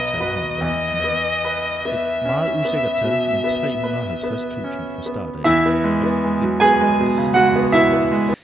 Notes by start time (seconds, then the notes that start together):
Already playing: B1 B3 D#5
0.20 F#4 B4
0.61 E2 D#5
1.04 B3
1.45 B4
1.85 B3 E5
2.25 C#4
2.65 B3
3.04 B2
3.44 B3
3.83 B4
4.23 B3
4.64 C#4
5.06 B3
5.44 E2 E4 E5
5.66 B3
5.84 G#3
6.04 B3
6.24 G#3
6.43 F#3
6.60 B3 G#4 G#5
6.81 G#3
7.00 B2
7.18 C#3
7.34 G#3 F#4 F#5
7.56 B3
7.72 B2 E4 E5
7.92 B3
8.11 G#3
8.29 B3